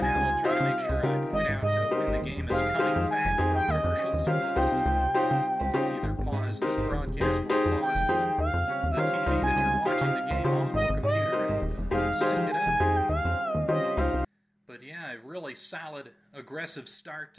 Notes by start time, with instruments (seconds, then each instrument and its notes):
Already playing: analog synth pad C3 G3 D#4 F4, grand piano G3 D#4 F4 C5
0.01 analog synth bass C2, analog synth lead G#5, muted clean electric guitar stroke
0.14 analog synth bass C#2, clean electric guitar F4 G4 C5
0.30 muted clean electric guitar stroke
0.44 grand piano D#4 F4 G4 C5, clean electric guitar F4 G4 C#5, analog synth lead F5
0.59 analog synth bass C#3, clean electric guitar F4 G4 C5
0.73 muted clean electric guitar stroke
0.87 analog synth bass C#2, clean electric guitar F4 G4 C5, analog synth lead D#5
1.03 analog synth bass C#3, grand piano D#4 F4 G4 A#4, clean electric guitar F4 G4 C#5
1.19 muted clean electric guitar stroke
1.33 analog synth bass G#1, analog synth pad G3 G#3, analog synth lead D#5, muted clean electric guitar stroke
1.48 analog synth bass G#1, muted clean electric guitar stroke
1.62 analog synth bass G#2, clean electric guitar D#4 G4 D#5, analog synth lead D#5
1.78 muted clean electric guitar stroke
1.91 grand piano D#4 G4 A#4 C5, muted clean electric guitar stroke
2.07 analog synth bass G#1, clean electric guitar D#4 G4 C5
2.21 analog synth bass D#1, muted clean electric guitar stroke
2.36 analog synth bass E1, muted clean electric guitar stroke
2.50 analog synth bass F1, analog synth pad D#3 G#3, clean electric guitar G#3 D#4 G4, grand piano D#4 G4 G#4 C5, analog synth lead F5
2.66 muted clean electric guitar stroke
2.79 clean electric guitar G#3 D#4 G#4, grand piano D#4 G4 G#4 C5
2.95 analog synth bass F2, clean electric guitar G#3 D#4 G4
3.09 analog synth lead G#5, muted clean electric guitar stroke
3.24 analog synth bass F1, clean electric guitar G#3 D#4 G4
3.38 analog synth bass F2, clean electric guitar G#3 D#4 G#4, grand piano D#4 G4 G#4 C5
3.54 analog synth lead G5, muted clean electric guitar stroke
3.67 analog synth bass D#2, analog synth pad C#3 G3 C4 F4, analog synth lead D#5, muted clean electric guitar stroke
3.83 analog synth bass F2, muted clean electric guitar stroke
3.97 clean electric guitar C#4 G4 C#5
4.13 analog synth bass D#2, muted clean electric guitar stroke
4.27 analog synth bass D#3, grand piano C#4 F4 G4 C5, analog synth lead F5, muted clean electric guitar stroke
4.42 clean electric guitar C#4 G4 C5
4.56 analog synth bass C#2, analog synth pad C3 D#4, grand piano D#4 F4 G4 C5, analog synth lead G5, muted clean electric guitar stroke
4.71 analog synth bass C2, muted clean electric guitar stroke
4.85 analog synth bass C#2, clean electric guitar F4 G4 C5
5.01 muted clean electric guitar stroke
5.14 grand piano D#4 F4 G4 C5, clean electric guitar F4 G4 C#5
5.30 analog synth bass C#3, clean electric guitar F4 G4 C5
5.44 muted clean electric guitar stroke
5.60 analog synth bass C#2, clean electric guitar F4 G4 C5
5.73 analog synth bass C#3, grand piano D#4 F4 G4 C5, clean electric guitar F4 G4 C#5
6.03 analog synth bass G#1, analog synth pad C3 G#3 G4, muted clean electric guitar stroke
6.18 analog synth bass G#1, muted clean electric guitar stroke
6.32 analog synth bass G#2, clean electric guitar D#4 G4 D#5
6.48 muted clean electric guitar stroke
6.62 grand piano D#4 G4 A#4 C5, muted clean electric guitar stroke
6.77 analog synth bass G#1, clean electric guitar D#4 G4 C5
6.91 analog synth bass D#1, muted clean electric guitar stroke
7.06 analog synth bass E1, muted clean electric guitar stroke
7.20 analog synth bass F1, analog synth pad D#3, clean electric guitar G#3 D#4 G4, grand piano D#4 G4 G#4 C5
7.36 muted clean electric guitar stroke
7.50 clean electric guitar G#3 D#4 G#4, grand piano D#4 G4 G#4 C5
7.65 analog synth bass F2, clean electric guitar G#3 D#4 G4
7.79 analog synth lead G5, muted clean electric guitar stroke
7.95 analog synth bass F1, clean electric guitar G#3 D#4 G4
8.09 analog synth bass F2, clean electric guitar G#3 D#4 G#4, grand piano D#4 G4 G#4 C5
8.38 analog synth bass D#2, analog synth pad C#3 G3 C4 F4, analog synth lead F5, muted clean electric guitar stroke
8.54 analog synth bass F2, muted clean electric guitar stroke
8.68 clean electric guitar C#4 G4 C#5
8.83 analog synth bass D#2, muted clean electric guitar stroke
8.92 analog synth lead E5
8.97 analog synth bass D#3, grand piano C#4 F4 G4 C5, analog synth lead F5, muted clean electric guitar stroke
9.13 clean electric guitar C#4 G4 C5
9.26 analog synth bass C#2, analog synth pad C3 D#4, grand piano G3 D#4 F4 C5, muted clean electric guitar stroke
9.42 analog synth bass C2, analog synth lead G#5, muted clean electric guitar stroke
9.56 analog synth bass C#2, clean electric guitar F4 G4 C5
9.72 muted clean electric guitar stroke
9.85 grand piano D#4 F4 G4 C5, clean electric guitar F4 G4 C#5, analog synth lead F5
10.01 analog synth bass C#3, clean electric guitar F4 G4 C5
10.15 muted clean electric guitar stroke
10.31 analog synth bass C#2, clean electric guitar F4 G4 C5
10.44 analog synth bass C#3, grand piano D#4 F4 G4 C5, clean electric guitar F4 G4 C#5
10.60 muted clean electric guitar stroke
10.74 analog synth bass G#1, analog synth pad G3 G#3, analog synth lead D#5, muted clean electric guitar stroke
10.89 analog synth bass G#1, muted clean electric guitar stroke
11.03 analog synth bass G#2, clean electric guitar D#4 G4 D#5, analog synth lead D#5
11.19 muted clean electric guitar stroke
11.32 grand piano D#4 G4 A#4 C5, muted clean electric guitar stroke
11.48 analog synth bass G#1, clean electric guitar D#4 G4 C5
11.62 analog synth bass D#1, muted clean electric guitar stroke
11.78 analog synth bass E1, muted clean electric guitar stroke
11.91 analog synth bass F1, analog synth pad D#3, clean electric guitar G#3 D#4 G4, grand piano D#4 G4 G#4 C5, analog synth lead F5
12.07 muted clean electric guitar stroke
12.21 clean electric guitar G#3 D#4 G#4, grand piano D#4 G4 G#4 C5
12.37 analog synth bass F2, clean electric guitar G#3 D#4 G4
12.51 analog synth lead G#5, muted clean electric guitar stroke
12.66 analog synth bass F1, clean electric guitar G#3 D#4 G4
12.80 analog synth bass F2, clean electric guitar G#3 D#4 G#4, grand piano D#4 G4 G#4 C5
12.96 analog synth lead G5, muted clean electric guitar stroke
13.09 analog synth bass D#2, analog synth pad C#3 G3 C4 F4, analog synth lead F5, muted clean electric guitar stroke
13.25 analog synth bass F2, clean electric guitar C#4 G4 C5
13.39 muted clean electric guitar stroke
13.52 analog synth bass D#2, analog synth lead D#5, muted clean electric guitar stroke
13.68 analog synth bass D#3, grand piano C#4 F4 G4 C5, analog synth lead D#5, muted clean electric guitar stroke
13.84 clean electric guitar C#4 G4 C5
13.97 analog synth bass C#2, analog synth pad C3 D#4, grand piano D#4 F4 G4 C5, analog synth lead F5
14.14 analog synth bass C2, muted clean electric guitar stroke